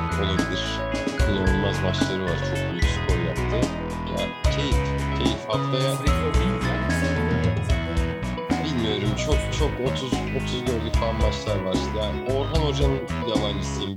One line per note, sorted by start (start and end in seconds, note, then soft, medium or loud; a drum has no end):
0.00 1.17 A2 medium
0.00 0.36 B3 medium
0.00 0.91 G#4 medium
0.00 0.13 A4 medium
0.00 0.11 E6 medium
0.09 0.37 E2 medium
0.09 0.64 E3 medium
0.09 1.22 G#3 medium
0.09 0.26 G#4 medium
0.09 0.22 F#6 medium
0.09 closed hi-hat medium
0.26 0.52 E5 medium
0.37 0.99 A1 medium
0.37 1.20 B3 medium
0.37 0.95 G#6 medium
0.37 snare loud
0.37 closed hi-hat medium
0.52 0.66 C#5 medium
0.64 1.22 E3 medium
0.64 0.79 A4 medium
0.64 closed hi-hat medium
0.79 1.07 C#5 medium
0.92 1.22 G#4 medium
0.92 snare medium
1.07 1.21 G#4 medium
1.07 snare medium
1.18 1.40 F#1 medium
1.18 2.79 F#2 medium
1.18 1.47 E4 medium
1.18 1.34 C#5 loud
1.18 1.47 F#6 medium
1.18 kick loud
1.18 closed hi-hat medium
1.34 1.46 A4 medium
1.45 2.08 F#1 medium
1.45 2.00 E4 medium
1.45 1.75 A4 medium
1.45 2.02 G#6 medium
1.45 kick medium
1.45 closed hi-hat medium
1.73 2.79 F#3 medium
1.73 2.82 G#3 medium
1.73 1.88 G#4 medium
1.73 closed hi-hat medium
1.88 2.15 E5 medium
1.98 2.83 E4 medium
1.98 2.11 F#6 medium
1.98 snare loud
1.98 closed hi-hat medium
2.15 2.28 C#5 medium
2.27 2.69 F#1 medium
2.27 2.79 C#3 medium
2.27 2.42 A4 medium
2.27 2.78 A6 medium
2.27 closed hi-hat medium
2.42 2.69 C#5 medium
2.55 2.79 A4 medium
2.55 closed hi-hat medium
2.69 2.83 G#4 medium
2.79 3.03 E1 medium
2.79 4.45 E2 medium
2.79 3.38 G#3 medium
2.79 2.96 B4 medium
2.79 4.12 B6 loud
2.79 kick loud
2.79 closed hi-hat medium
2.83 3.10 D#4 medium
2.83 4.19 G#4 medium
2.97 3.09 G#4 medium
3.09 3.30 B1 medium
3.09 3.66 D#4 medium
3.09 3.38 G#4 medium
3.09 kick medium
3.09 closed hi-hat medium
3.36 3.63 B1 medium
3.36 5.00 E3 medium
3.36 4.46 G#3 medium
3.36 3.51 F#4 medium
3.36 closed hi-hat medium
3.52 3.80 D#5 medium
3.62 4.24 E1 medium
3.62 snare loud
3.62 closed hi-hat medium
3.66 4.43 D#4 medium
3.80 3.93 B4 medium
3.90 4.45 B2 medium
3.90 4.07 G#4 medium
3.90 closed hi-hat medium
4.07 4.33 B4 medium
4.17 4.47 G#4 medium
4.17 closed hi-hat medium
4.33 4.45 G#4 medium
4.44 4.65 C#2 medium
4.44 4.99 C#3 medium
4.44 5.01 B3 medium
4.44 4.73 D#4 medium
4.44 6.09 E4 medium
4.44 4.59 D#5 medium
4.44 kick loud
4.44 closed hi-hat medium
4.60 4.71 B4 medium
4.72 5.33 C#2 medium
4.72 6.05 D#4 medium
4.72 4.99 B4 medium
4.72 kick medium
4.72 closed hi-hat medium
4.98 6.61 E3 medium
4.98 6.07 B3 medium
4.98 5.13 G#4 medium
4.98 closed hi-hat medium
5.12 5.39 E5 medium
5.25 snare loud
5.25 closed hi-hat medium
5.29 5.53 B2 medium
5.39 5.51 C#5 medium
5.52 5.80 C#3 medium
5.52 5.94 C#3 medium
5.52 5.65 B4 medium
5.52 6.09 D#6 medium
5.52 closed hi-hat medium
5.65 5.93 C#5 medium
5.80 6.07 D#3 medium
5.80 closed hi-hat medium
5.94 6.07 G#4 medium
6.06 6.27 E2 medium
6.06 7.70 E2 medium
6.06 6.61 G#3 medium
6.06 6.34 C#4 medium
6.06 7.41 G#4 medium
6.06 6.21 C#5 loud
6.06 6.63 E6 loud
6.06 kick loud
6.06 closed hi-hat medium
6.21 6.34 A4 medium
6.34 6.54 B1 medium
6.34 6.89 C#4 medium
6.34 6.61 A4 medium
6.34 kick medium
6.34 closed hi-hat medium
6.61 6.89 B1 medium
6.61 8.22 E3 medium
6.61 8.49 G#3 medium
6.61 6.75 G#4 medium
6.61 closed hi-hat medium
6.65 6.76 A6 medium
6.74 7.01 E5 medium
6.89 7.49 E2 medium
6.89 7.67 C#4 medium
6.89 7.46 G#6 medium
6.89 snare medium
7.02 7.15 C#5 medium
7.02 snare medium
7.15 7.69 B2 medium
7.15 7.29 A4 medium
7.15 high tom medium
7.29 7.56 C#5 medium
7.29 mid tom medium
7.42 7.66 G#4 medium
7.42 mid tom loud
7.56 7.70 G#4 medium
7.56 floor tom medium
7.69 8.10 E2 medium
7.69 9.30 E2 medium
7.69 9.29 F#4 medium
7.69 7.95 E5 medium
7.69 kick loud
7.69 closed hi-hat medium
7.96 9.29 D#4 medium
7.96 8.23 B4 medium
7.96 kick medium
7.96 closed hi-hat medium
8.22 8.33 B1 medium
8.22 9.31 E3 medium
8.22 8.36 C#5 medium
8.22 closed hi-hat medium
8.38 8.51 B4 medium
8.50 8.90 E2 medium
8.50 9.31 G#3 medium
8.50 8.63 F#4 medium
8.50 snare loud
8.50 closed hi-hat medium
8.63 8.89 G#4 medium
8.78 9.32 B2 medium
8.78 closed hi-hat medium
8.89 9.04 F#4 medium
9.04 9.25 B1 medium
9.04 9.18 E5 medium
9.04 closed hi-hat medium
9.19 9.30 D#5 medium
9.30 9.72 G#1 medium
9.30 10.90 G#2 medium
9.30 9.86 G#3 soft
9.30 10.12 B3 medium
9.30 9.57 D#4 medium
9.30 10.91 F#4 medium
9.30 9.59 D#5 medium
9.30 kick loud
9.30 closed hi-hat medium
9.58 10.90 D#4 medium
9.58 9.86 B4 medium
9.58 kick medium
9.58 closed hi-hat medium
9.85 9.96 D#2 medium
9.85 10.13 G#3 medium
9.85 9.99 C#5 medium
9.85 closed hi-hat medium
9.99 10.13 B4 medium
10.12 10.53 G#1 medium
10.12 10.27 G#3 medium
10.12 10.27 F#4 medium
10.12 snare medium
10.12 closed hi-hat medium
10.27 10.94 B3 soft
10.27 10.53 G#4 medium
10.40 10.91 D#3 medium
10.40 closed hi-hat medium
10.53 10.67 F#4 medium
10.66 10.87 D#2 medium
10.66 10.81 E5 medium
10.66 closed hi-hat medium
10.81 10.93 D#5 medium
10.93 11.34 C#2 medium
10.93 11.48 C#3 medium
10.93 11.49 E3 medium
10.93 11.75 B3 medium
10.93 11.21 E4 medium
10.93 13.88 G#4 medium
10.93 11.19 E5 medium
10.93 kick loud
10.93 closed hi-hat medium
11.20 12.84 E4 medium
11.20 11.46 B4 medium
11.20 kick medium
11.20 closed hi-hat medium
11.47 11.58 G#1 medium
11.47 13.09 E3 medium
11.47 11.60 C#5 medium
11.47 closed hi-hat medium
11.60 11.74 B4 medium
11.73 12.16 C#2 medium
11.73 12.59 B3 medium
11.73 11.87 F#4 medium
11.73 snare medium
11.73 closed hi-hat medium
11.87 12.13 G#4 medium
12.02 12.53 G#2 medium
12.02 closed hi-hat medium
12.14 12.28 F#4 medium
12.26 12.49 G#1 medium
12.26 12.41 E5 medium
12.26 closed hi-hat medium
12.41 12.54 D#5 medium
12.54 12.96 C#2 medium
12.54 13.10 C#3 medium
12.54 12.80 E5 medium
12.54 kick medium
12.54 closed hi-hat medium
12.80 13.88 B3 medium
12.80 13.08 B4 medium
12.80 kick medium
12.80 closed hi-hat medium
13.08 13.20 E2 medium
13.08 13.88 E3 medium
13.08 13.22 C#5 medium
13.08 closed hi-hat medium
13.22 13.36 B4 medium
13.34 13.78 C#2 medium
13.34 13.88 G#3 soft
13.34 13.47 F#4 medium
13.34 snare loud
13.34 closed hi-hat medium
13.48 13.76 G#4 medium
13.63 13.88 C#3 medium
13.63 closed hi-hat medium
13.76 13.88 F#4 medium